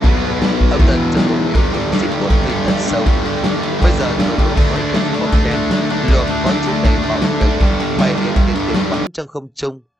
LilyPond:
<<
  \new Staff \with { instrumentName = "Distorted electric guitar" } { \clef bass \time 4/4 \key g \major \tempo 4 = 158 <b, fis b>2 <e, b, e>2 | <g, d g>8 <g, d g>8 <g, d g>8 <g, d g>8 <g, d g>8 <g, d g>8 <g, d g>8 <g, d g>8 | <g, d g>8 <g, d g>8 <g, d g>8 <g, d g>8 <g, d g>8 <g, d g>8 <g, d g>8 <g, d g>8 | <d a d'>8 <d a d'>8 <d a d'>8 <d a d'>8 <d a d'>8 <d a d'>8 <d a d'>8 <d a d'>8 |
<d a d'>8 <d a d'>8 <d a d'>8 <d a d'>8 <d a d'>8 <d a d'>8 <d a d'>8 <d a d'>8 | <g, d g>8 <g, d g>8 <g, d g>8 <g, d g>8 <g, d g>8 <g, d g>8 <g, d g>8 <g, d g>8 | }
  \new DrumStaff \with { instrumentName = "Drums" } \drummode { \time 4/4 <cymc bd>4 <cymc sn>8 bd8 <cymc bd>4 <cymc sn>4 | <bd cymr>8 cymr8 <cymr sn>8 cymr8 <bd cymr>8 cymr8 <cymr sn>8 cymr8 | <bd cymr>8 cymr8 <cymr sn>8 cymr8 <bd cymr>8 cymr8 <cymr sn>8 <bd cymr>8 | <cymc bd>8 cymr8 <cymr sn>8 cymr8 <bd cymr>8 cymr8 <cymr sn>8 cymr8 |
<bd cymr>8 cymr8 <cymr sn>8 cymr8 <bd cymr>8 cymr8 <cymr sn>8 <bd cymr>8 | <cymc bd>8 cymr8 <cymr sn>8 cymr8 <bd cymr>8 cymr8 <cymr sn>8 cymr8 | }
>>